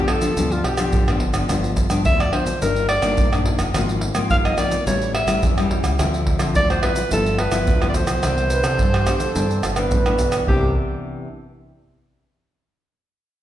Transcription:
Already playing: D3 F3 B3 D4
0.08 A4, pandeiro, tamborim
0.21 F3 B3 D4, pandeiro, shaker
0.36 D2 G2 F3 B3 D4, pandeiro, shaker, surdo
0.52 F4, pandeiro, shaker
0.64 B1 G4, pandeiro, tamborim
0.77 F3 B3 D4, pandeiro, tamborim, shaker
0.93 A1 D3, pandeiro, shaker, surdo
1.08 F3 B3 D4, pandeiro, tamborim, shaker
1.20 G1, pandeiro
1.34 F3 B3 D4, pandeiro, tamborim, shaker
1.49 G1 G2 F3 B3 D4, pandeiro, tamborim, shaker, surdo
1.64 pandeiro, shaker
1.77 pandeiro, shaker, surdo
1.90 G2 F3 B3 D4, pandeiro, tamborim, shaker
2.05 D2 D3 E5, pandeiro, shaker, surdo
2.20 D5, pandeiro, tamborim, shaker
2.33 F3 B3 D4 C5, pandeiro, tamborim
2.46 pandeiro, shaker
2.61 G1 G2 D#3 A#3 D4 A#4, pandeiro, shaker, surdo
2.76 pandeiro, shaker
2.89 D5, pandeiro, tamborim
3.02 G1 D#3 A#3 D4, pandeiro, tamborim, shaker
3.17 A#1 G2, pandeiro, shaker, surdo
3.33 D#3 A#3 D4, pandeiro, tamborim, shaker
3.45 pandeiro
3.58 F1, pandeiro, tamborim, shaker
3.74 G#1 G#2 F3 A#3 C4, pandeiro, tamborim, shaker, surdo
3.89 pandeiro, shaker
4.01 pandeiro
4.15 G#2 F3 A#3 C4, pandeiro, tamborim, shaker
4.30 G1 D#3 F5, pandeiro, shaker, surdo
4.45 D#5, pandeiro, tamborim, shaker
4.57 F3 A#3 C4 D5, pandeiro, tamborim, shaker
4.71 pandeiro, shaker
4.86 A1 A2 G3 C#4 E4 C#5, pandeiro, shaker, surdo
5.02 pandeiro, shaker
5.15 E5, pandeiro, tamborim
5.27 A1 G3 C#4 E4, pandeiro, tamborim, shaker
5.43 E2 E3, pandeiro, shaker, surdo
5.57 G3 C#4 E4, pandeiro, tamborim, shaker
5.71 pandeiro
5.83 C#2, pandeiro, tamborim, shaker
5.99 D2 D3 F3 C4 E4, pandeiro, tamborim, shaker, surdo
6.14 pandeiro, shaker
6.27 pandeiro, surdo
6.39 D3 F3 C4 E4, pandeiro, tamborim, shaker
6.55 D2 A2 D5, pandeiro, shaker, surdo
6.70 C5, pandeiro, tamborim, shaker
6.83 F3 C4 E4 B4, pandeiro, tamborim
6.96 pandeiro, shaker
7.11 G1 G2 F3 B3 E4 A4, pandeiro, shaker, surdo
7.26 pandeiro, shaker
7.38 B4, pandeiro, tamborim
7.52 G1 F3 B3 E4, pandeiro, tamborim, shaker
7.67 D2 D3, pandeiro, shaker, surdo
7.81 F3 B3 E4, pandeiro, tamborim, shaker
7.89 D5
7.94 C5, pandeiro, shaker
8.07 B1, pandeiro, tamborim, shaker
8.23 C2 C3 E3 B3 D4, pandeiro, tamborim, shaker, surdo
8.38 pandeiro, shaker
8.50 B4, pandeiro, shaker
8.64 C3 E3 D4 A4, pandeiro, tamborim, shaker
8.79 G2, pandeiro, shaker, surdo
8.93 G4, pandeiro, tamborim, shaker
9.07 E3 B3 D4, pandeiro, tamborim, shaker
9.19 A4, pandeiro, shaker
9.36 G2 C3 E3 D4, pandeiro, shaker, surdo
9.51 pandeiro, shaker
9.63 G1, pandeiro, tamborim, shaker
9.76 E3 B3 D4 B4, pandeiro, tamborim, shaker
9.91 A1 G2, pandeiro, shaker, surdo
10.06 E3 B3 D4, pandeiro, tamborim, shaker
10.19 B1, pandeiro, shaker
10.32 pandeiro, tamborim, shaker
10.47 C2 C3 E3 B3 D4 G4, surdo

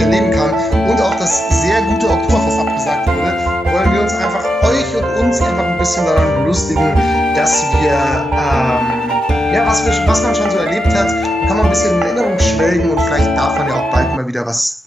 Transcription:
Already playing: A2 E4 A4 C#5 E5 A5
0.13 E4 A4 A5
0.32 E4 A4 E5 A5, bombo low
0.53 E4 A4 C#5 E5 A5
0.71 A3 C#4 E4 A4 E5 G5 A5, bombo low
0.92 E4 A4 A5
1.12 E4 A4 E5 A5, bombo rim
1.30 E4 A4 C#5 E5 A5
1.50 E2 E4 A4 C#5 E5 A5, bombo low
1.70 E4 A4 A5
1.90 E4 A4 E5 A5, bombo low
2.09 E4 A4 C#5 E5 G5 A5, bombo low
2.28 A3 C#4 E4 A4 E5 A5, bombo low
2.48 E4 A4 A5
2.67 E4 A4 E5 A5, bombo rim
2.87 E4 A4 C#5 E5 G5 A5
3.06 F2 A4 C5 F5, bombo low
3.26 C5 F5
3.45 A4 C5 F5, bombo low
3.65 A4 C5 F5 G5, bombo low
3.84 A3 C4 F4 A4 C5 F5, bombo low
4.03 C5 F5
4.24 A4 C5 F5, bombo rim
4.43 A4 C5 D5 F5
4.62 C3 A4 C5 F5, bombo low
4.82 C5 F5
4.93 D5
5.00 A4 C5 F5, bombo low
5.21 A4 C5 F5, bombo low
5.40 A3 C4 F4 A4 C5 F5, bombo low
5.59 C5 F5
5.78 A4 C5 F5, bombo low
5.92 F5
5.97 A4 C5 D5 F5
6.16 G2 G4 A#4 D5 G5 A#5, bombo low
6.36 A#4 D5 A#5
6.55 A#4 D5 G5 A#5, bombo low
6.75 G4 A#4 D5 F5 G5 A#5, bombo low
6.95 A#3 D4 G4 A#4 D5 G5 A#5, bombo low
7.15 A#4 D5 A#5
7.33 A#4 D5 G5 A#5
7.52 G4 A#4 D5 G5 A5 A#5
7.72 D3 G4 A#4 D5 G5 A#5, bombo low
7.92 A#4 D5 A#5
8.12 A#4 D5 G5 A#5, bombo low
8.32 G4 A#4 D5 G5 A#5, bombo low
8.44 A#5
8.51 A#3 D4 G4 A#4 D5 G5 A5 A#5, bombo low
8.70 A#4 D5 A#5
8.89 A#4 D5 G5 A#5, bombo rim
9.09 G4 A#4 D5 G5 A#5
9.22 A5
9.29 D3 A4 D5 F5 G5, bombo low
9.49 D5 F5
9.67 A4 D5 F5, bombo low
9.86 A4 D5 F5, bombo low
10.07 A3 D4 F4 A4 D5 F5, bombo low
10.27 D5 F5
10.45 A4 D5 F5, bombo rim
10.66 A4 D5 F5
10.84 A2 A4 D5 F5, bombo low
11.05 D5 F5
11.23 A4 D5 F5 A5
11.42 A4 D5 F5, bombo low
11.61 A3 D4 F4 A4 D5 F5, bombo low
11.81 D5 F5
12.01 A4 D5 F5, bombo rim
12.20 A4 C#5 D5 F5
12.38 A2 E4 A4 C#5 E5 A5, bombo low
12.59 E4 A4 A5
12.78 E4 A4 E5 A5, bombo low
12.97 E4 A4 C#5 E5 A5, bombo low
13.17 A3 C#4 E4 A4 E5 G5 A5, bombo low
13.37 E4 A4 A5
13.55 E4 A4 E5 A5, bombo rim
13.69 C6
13.73 E4 A4 C#5 E5 A5
13.93 E2 E4 A4 C#5 E5 A5, bombo low
14.13 E4 A4 A5

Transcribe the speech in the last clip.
erleben kann und auch das sehr gute Oktoberfest abgesagt wurde, wollen wir uns einfach euch und uns einfach ein bisschen daran belustigen, dass wir ähm, ja, was, wir, was man schon so erlebt hat, dann kann man ein bisschen in Erinnerung schwelgen und vielleicht darf man ja auch bald mal wieder was,